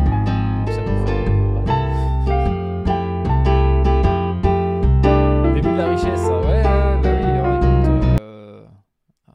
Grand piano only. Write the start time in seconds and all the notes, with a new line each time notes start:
0.12 G#5
1.70 A5
2.30 F5
2.90 G5
3.29 A5
5.05 D4
5.44 E4
5.65 E4
5.86 F4
6.23 A4
6.65 G4
7.03 F#4
7.24 F#4
7.44 F4
7.84 D#4